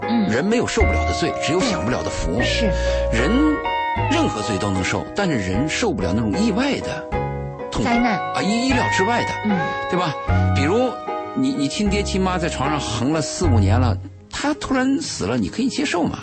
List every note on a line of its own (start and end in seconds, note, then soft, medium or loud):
0.00 0.25 G#1 medium
0.00 0.48 C#4 medium
0.00 0.48 F4 loud
0.00 0.48 G#4 medium
0.00 0.48 B4 loud
0.49 0.81 C#4 soft
0.49 0.81 F4 soft
0.49 0.81 B4 medium
0.80 1.10 D#2 loud
0.80 1.28 D#4 medium
0.80 1.27 F#4 medium
0.80 1.28 A#4 medium
0.80 1.55 C#5 medium
0.80 1.26 C#5 medium
0.80 1.62 F5 medium
1.27 1.60 D#4 soft
1.27 1.60 F#4 medium
1.27 1.59 C#5 medium
1.60 2.07 D#4 medium
1.60 2.06 F#4 medium
1.60 2.34 A#4 medium
1.60 2.06 A#4 medium
1.60 2.05 C#5 medium
1.60 2.39 D#5 medium
2.06 2.38 D#4 soft
2.06 2.38 F#4 soft
2.06 2.38 C#5 medium
2.37 3.41 A#1 medium
2.37 2.86 D#4 medium
2.37 2.86 F#4 medium
2.37 3.13 A#4 medium
2.37 2.85 A#4 medium
2.37 3.20 C#5 medium
2.37 2.85 C#5 medium
2.87 3.17 D#4 medium
2.87 3.17 F#4 medium
2.87 3.17 C#5 medium
3.18 3.65 D#4 medium
3.18 3.65 F#4 medium
3.18 3.61 F#4 medium
3.18 3.64 A#4 medium
3.18 3.66 A#4 medium
3.18 3.64 C#5 medium
3.64 3.96 F#4 medium
3.64 3.97 C#5 medium
3.64 3.94 F#5 medium
3.64 3.97 A#5 loud
3.68 3.96 D#4 soft
3.95 4.27 G#1 loud
3.95 4.43 D#4 medium
3.95 4.42 F#4 medium
3.95 4.43 G#4 medium
3.95 4.41 B4 medium
3.95 5.18 D#5 medium
3.95 5.19 G#5 loud
4.43 4.74 D#4 medium
4.43 4.75 F#4 medium
4.43 4.75 B4 medium
4.75 5.22 D#4 medium
4.75 5.22 F#4 medium
4.75 5.22 G#4 medium
4.75 5.21 B4 medium
5.22 5.52 D#4 soft
5.22 5.53 F#4 medium
5.22 5.53 B4 medium
5.53 6.57 D#2 medium
5.53 6.01 D#4 medium
5.53 6.01 F#4 medium
5.53 6.00 G#4 medium
5.53 5.99 B4 medium
6.01 6.32 D#4 medium
6.01 6.32 F#4 medium
6.01 6.33 B4 medium
6.33 6.80 D#4 medium
6.33 6.80 F#4 medium
6.33 6.80 G#4 medium
6.33 6.80 B4 medium
6.81 7.12 D#4 soft
6.81 7.12 F#4 medium
6.81 7.12 B4 medium
7.12 7.42 C#2 loud
7.12 7.59 C#4 medium
7.12 7.59 F#4 loud
7.12 7.59 G#4 medium
7.12 7.58 B4 loud
7.59 7.92 C#4 medium
7.59 7.92 F#4 medium
7.59 7.91 B4 medium
7.92 8.39 C#4 medium
7.92 8.39 F#4 medium
7.92 8.38 G#4 medium
7.92 8.38 B4 medium
7.92 8.43 C#5 medium
7.92 8.48 F#5 medium
8.39 8.71 C#4 soft
8.39 8.71 F#4 soft
8.39 8.71 B4 medium
8.39 8.66 C5 medium
8.48 8.73 F5 medium
8.70 9.72 G#1 loud
8.70 9.18 C#4 medium
8.70 9.17 F#4 medium
8.70 9.17 G#4 medium
8.70 9.16 B4 medium
8.70 9.45 F#5 medium
8.70 9.46 A#5 loud
9.17 9.48 C#4 soft
9.17 9.49 F#4 medium
9.17 9.49 B4 medium
9.49 9.96 C#4 medium
9.49 9.96 F#4 medium
9.49 9.96 G#4 medium
9.49 9.94 B4 medium
9.49 10.24 C#5 medium
9.49 10.31 G#5 medium
9.96 10.27 C#4 soft
9.96 10.27 F#4 soft
9.96 10.28 B4 medium
10.27 10.58 F#2 loud
10.27 10.74 D#4 medium
10.27 10.75 F#4 medium
10.27 10.74 G#4 medium
10.27 10.73 A#4 medium
10.27 11.81 D#5 medium
10.27 11.82 F#5 medium
10.75 11.06 D#4 soft
10.75 11.06 F#4 medium
10.75 11.07 A#4 medium
11.07 11.54 D#4 medium
11.07 11.54 F#4 medium
11.07 11.54 G#4 medium
11.07 11.53 A#4 medium
11.54 11.85 D#4 soft
11.54 11.86 F#4 medium
11.54 11.85 A#4 medium
11.86 12.88 C#2 medium
11.86 12.33 D#4 medium
11.86 12.33 F#4 medium
11.86 12.32 G#4 medium
11.86 12.32 A#4 medium
12.33 12.64 D#4 medium
12.33 12.65 F#4 medium
12.33 12.64 A#4 medium
12.64 13.12 D#4 medium
12.64 13.12 F#4 loud
12.64 13.11 G#4 medium
12.64 13.11 A#4 loud
13.12 13.43 D#4 medium
13.12 13.44 F#4 medium
13.12 13.43 A#4 medium
13.43 13.87 F#1 medium
13.43 13.81 D#4 medium
13.43 13.82 F#4 medium
13.43 13.81 G#4 medium
13.43 13.82 A#4 medium